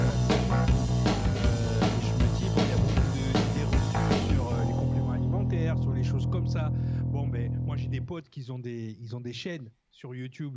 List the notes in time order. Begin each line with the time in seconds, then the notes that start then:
0.12 B1
0.30 B1, snare, open hi-hat
0.50 B1
0.68 B1, kick, open hi-hat
0.88 B1
1.06 G#1, snare, open hi-hat
1.25 kick
1.34 snare
1.44 A1, kick, open hi-hat
1.64 A1
1.82 A1, snare, open hi-hat
2.02 A1
2.20 A1, kick, open hi-hat
2.41 A1
2.57 A1, snare, open hi-hat
2.77 kick
2.87 snare
2.97 A1, kick, open hi-hat
3.17 A1
3.35 A1, snare, open hi-hat
3.55 A1
3.73 A1, kick, open hi-hat
3.94 A1
4.11 F#1, snare, open hi-hat
4.30 kick
4.50 E1